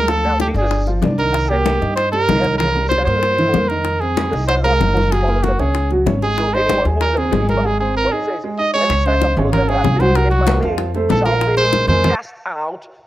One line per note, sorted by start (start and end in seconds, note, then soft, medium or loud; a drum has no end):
0.00 0.50 D2 medium
0.00 0.11 A#4 loud
0.08 0.21 F3 medium
0.08 0.21 F4 medium
0.08 0.40 A4 medium
0.08 high bongo medium
0.08 high conga soft
0.24 0.50 A3 medium
0.24 0.50 A4 medium
0.24 high conga soft
0.40 0.48 G4 medium
0.40 high bongo medium
0.40 high conga medium
0.54 0.99 G1 medium
0.54 0.81 D4 medium
0.54 0.86 G#4 medium
0.54 0.82 D5 medium
0.54 high bongo soft
0.54 high conga soft
0.71 high bongo medium
0.71 high conga soft
0.87 1.00 F3 medium
0.87 1.00 F4 medium
0.87 high bongo soft
0.87 high conga soft
1.02 1.75 C2 medium
1.02 1.16 D4 medium
1.02 1.16 D5 medium
1.02 high bongo soft
1.02 low bongo medium
1.02 high conga medium
1.19 1.45 D#3 medium
1.19 1.45 D#4 medium
1.19 1.51 A#4 loud
1.19 high bongo soft
1.19 high conga soft
1.34 high bongo medium
1.34 high conga soft
1.49 1.76 A#3 medium
1.49 1.95 G4 medium
1.49 1.76 A#4 medium
1.49 high conga soft
1.66 high bongo medium
1.66 high conga medium
1.82 2.26 G2 medium
1.82 2.07 D#4 medium
1.82 2.08 D#5 medium
1.82 high bongo soft
1.82 high conga soft
1.96 2.11 C5 medium
1.96 high bongo medium
1.96 high conga soft
2.12 2.26 G3 medium
2.12 2.26 G4 medium
2.12 2.56 A#4 loud
2.12 high bongo soft
2.12 high conga soft
2.29 3.02 C2 medium
2.29 2.55 D#3 medium
2.29 2.55 D#4 medium
2.29 high bongo soft
2.29 low bongo medium
2.29 high conga medium
2.44 high bongo soft
2.44 high conga medium
2.58 2.73 E3 medium
2.58 2.73 E4 medium
2.58 2.88 A#4 medium
2.58 high bongo medium
2.58 high conga soft
2.76 3.02 G3 medium
2.76 3.02 G4 medium
2.76 high conga soft
2.89 3.05 C5 medium
2.89 high bongo medium
2.89 high conga medium
3.06 3.51 G2 medium
3.06 3.34 A#3 medium
3.06 3.34 A#4 medium
3.06 3.70 C5 medium
3.06 high bongo soft
3.06 high conga soft
3.23 high bongo medium
3.23 high conga soft
3.39 3.52 E3 medium
3.39 3.52 E4 medium
3.39 high bongo soft
3.39 high conga soft
3.54 4.28 F2 medium
3.54 3.67 A#3 medium
3.54 3.67 A#4 medium
3.54 high bongo soft
3.54 low bongo medium
3.54 high conga medium
3.69 3.96 D#3 medium
3.69 3.96 D#4 medium
3.69 4.02 A#4 medium
3.69 high bongo soft
3.69 high conga soft
3.85 high bongo medium
3.85 high conga soft
4.00 4.28 C4 medium
4.00 4.47 G#4 medium
4.00 4.28 C5 medium
4.00 high conga soft
4.17 high bongo medium
4.17 high conga medium
4.33 4.77 C2 medium
4.33 4.59 D#4 medium
4.33 4.59 D#5 medium
4.33 high bongo soft
4.33 high conga soft
4.48 4.55 C5 medium
4.48 high bongo medium
4.48 high conga soft
4.64 4.78 G#3 medium
4.64 4.78 G#4 medium
4.64 5.13 A#4 medium
4.64 high bongo soft
4.64 high conga soft
4.80 5.54 F#1 medium
4.80 5.06 D#3 medium
4.80 5.06 D#4 medium
4.80 high bongo soft
4.80 low bongo medium
4.80 high conga medium
4.97 high bongo soft
4.97 high conga medium
5.12 5.25 F#3 medium
5.12 5.25 F#4 medium
5.12 5.44 G#4 medium
5.12 high bongo medium
5.12 high conga soft
5.28 5.54 A#3 medium
5.28 5.54 A#4 medium
5.28 high conga soft
5.43 5.61 F#4 medium
5.43 high bongo medium
5.43 high conga medium
5.59 6.03 C#2 medium
5.59 5.86 C#4 medium
5.59 5.91 G#4 medium
5.59 5.86 C#5 medium
5.59 high bongo soft
5.59 high conga soft
5.75 high bongo medium
5.75 high conga soft
5.91 6.04 F#3 medium
5.91 6.05 F#4 medium
5.91 high bongo soft
5.91 high conga soft
6.06 6.80 G#1 medium
6.06 6.20 C#4 medium
6.06 6.20 C#5 medium
6.06 high bongo soft
6.06 low bongo medium
6.06 high conga medium
6.22 6.48 G#3 medium
6.22 6.55 G#4 loud
6.22 6.49 G#4 medium
6.22 high bongo soft
6.22 high conga soft
6.38 high bongo medium
6.38 high conga soft
6.54 6.80 D#4 medium
6.54 6.86 C5 loud
6.54 6.80 D#5 medium
6.54 high conga soft
6.69 high bongo medium
6.69 high conga medium
6.85 7.29 D#2 medium
6.85 7.12 G#4 medium
6.85 7.12 G#5 medium
6.85 high bongo soft
6.85 high conga soft
7.01 7.19 A#4 medium
7.01 high bongo medium
7.01 high conga soft
7.17 7.30 C4 medium
7.17 7.48 G#4 medium
7.17 7.31 C5 medium
7.17 high bongo soft
7.17 high conga soft
7.32 8.06 G#1 medium
7.32 7.59 G#3 medium
7.32 7.59 G#4 medium
7.32 high bongo soft
7.32 low bongo medium
7.32 high conga medium
7.49 7.67 A#4 medium
7.49 high bongo soft
7.49 high conga medium
7.65 7.78 G#3 medium
7.65 7.78 G#4 medium
7.65 7.80 G#4 medium
7.80 8.06 C4 medium
7.80 7.95 G#4 medium
7.80 8.07 C5 medium
7.97 8.13 A#4 medium
8.12 8.38 D#4 medium
8.12 8.43 G#4 medium
8.12 8.38 D#5 medium
8.44 8.56 G#3 medium
8.44 8.57 G#4 medium
8.58 8.72 D#4 medium
8.58 8.73 D#5 medium
8.58 8.72 D#5 medium
8.74 8.87 G#3 medium
8.74 8.88 G#4 medium
8.74 9.08 C#5 loud
8.90 9.34 C#2 medium
8.90 high bongo medium
8.90 high conga soft
9.06 9.32 C#4 medium
9.06 9.37 C5 medium
9.06 9.32 D#5 medium
9.06 9.32 F5 medium
9.06 high bongo soft
9.06 high conga soft
9.22 high bongo medium
9.22 high conga medium
9.37 9.81 G#1 medium
9.37 9.64 C#4 medium
9.37 9.64 C#5 medium
9.37 9.64 F5 medium
9.37 low conga medium
9.53 9.70 A#4 medium
9.53 high bongo medium
9.53 high conga soft
9.53 low conga medium
9.69 9.95 C#4 medium
9.69 10.02 G#4 medium
9.69 9.95 C#5 medium
9.69 9.96 F5 medium
9.69 high bongo soft
9.69 high conga soft
9.84 10.57 C2 loud
9.84 high bongo soft
9.84 low bongo medium
9.84 high conga soft
10.00 10.14 F#3 medium
10.00 10.14 F#4 medium
10.00 10.17 C5 medium
10.00 10.14 F#5 medium
10.00 high bongo soft
10.00 high conga medium
10.16 10.42 F#3 medium
10.16 10.42 F#4 medium
10.16 10.30 A#4 medium
10.16 10.43 F#5 medium
10.16 high bongo medium
10.30 10.60 F#4 medium
10.30 high bongo soft
10.30 high conga soft
10.47 10.61 A#3 medium
10.47 10.61 A#4 medium
10.47 10.61 C5 medium
10.47 high bongo medium
10.47 high conga loud
10.62 11.07 F2 medium
10.62 10.89 F3 medium
10.62 10.89 F4 medium
10.62 10.89 F5 medium
10.62 high conga soft
10.78 high bongo medium
10.78 high conga soft
10.94 11.21 A3 medium
10.94 11.21 A4 medium
10.94 11.21 C5 medium
10.94 high bongo soft
10.94 high conga soft
11.09 11.83 A#1 medium
11.09 11.25 A4 medium
11.09 high bongo soft
11.09 low bongo medium
11.09 high conga medium
11.26 11.52 F3 medium
11.26 11.52 F4 medium
11.26 11.55 A#4 medium
11.26 11.52 F5 medium
11.26 high bongo soft
11.26 high conga soft
11.41 high bongo medium
11.41 high conga soft
11.57 11.83 G#3 medium
11.57 11.83 G#4 medium
11.57 11.83 A#4 medium
11.57 11.86 C5 loud
11.57 high bongo soft
11.57 high conga soft
11.73 high bongo medium
11.73 high conga medium
11.88 12.15 F2 medium
11.88 12.15 G#3 medium
11.88 12.15 G#4 medium
11.88 12.15 A#4 medium
11.88 12.15 C5 loud
11.88 low conga medium
12.04 high bongo medium
12.04 high conga soft
12.04 low conga medium